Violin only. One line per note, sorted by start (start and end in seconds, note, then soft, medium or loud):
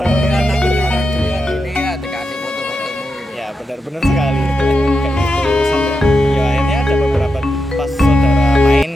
0.05 0.35 D#5 medium
0.34 0.64 F5 medium
0.62 0.92 F#5 medium
0.90 1.47 D#5 medium
1.75 1.88 F#5 medium
2.04 3.42 C#5 medium
4.03 5.18 C#4 medium
5.17 5.47 F4 loud
5.45 6.02 D#4 medium
6.02 7.68 C#4 medium
8.00 8.83 C#4 loud